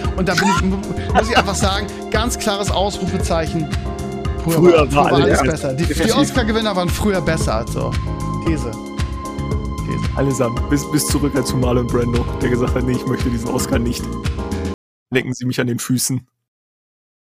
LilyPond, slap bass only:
\new Staff \with { instrumentName = "Slap bass" } { \clef bass \time 4/4 \key f \minor \tempo 4 = 114 f,16 r4. f,8 r16 ees,8 f,16 r8. | f,16 r4. f,8 r16 c,8. r16 c,16 r16 | f,16 r4. f,8 r4 c,16 des,16 r16 | des,16 r4. des,8 r16 aes,,8. r16 aes,,16 r16 |
des,16 r4. des,8 r16 aes,,8 des,16 r8. | c,16 r4. c,8 r16 g,,8. r16 g,,16 r16 | c,16 r4. c,8 r16 bes,,16 r8. e,16 r16 | }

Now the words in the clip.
Und da bin ich, mu- muss ich einfach sagen, ganz klares Ausrufezeichen. Früher, Früher war, war alles alles besser. Die, die. Oscar-Gewinner waren früher besser. Also These. These. Allesamt. Bis, bis zurück zu Marlon Brando, der gesagt hat, nee, ich möchte diesen Oscar nicht. Lecken Sie mich an den Füßen.